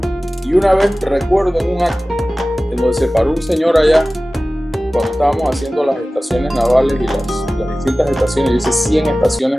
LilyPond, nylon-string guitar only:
\new Staff \with { instrumentName = "Nylon-string guitar" } { \time 4/4 \key f \dorian \tempo 4 = 153 f'8 f'8. ees'8 g'16 aes'8 g'8 f'4 | aes'8 c''8. bes'8 aes'16 bes'8 aes'8 bes'4 | ees'8 ees'8. d'8 f'16 g'8 f'8 ees'4 | g'8 bes'8. aes'8 g'16 r8 f'8 ees'4 |
f'8 f'8. ees'8 g'16 aes'8 g'8 f'4 | aes'8 c''8. bes'8 aes'16 bes'8 aes'8 bes'4 | }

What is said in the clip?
Y una vez recuerdo en un acto en donde se paró un señor allá cuando estábamos haciendo las estaciones navales y las, las distintas estaciones, yo hice 100 estaciones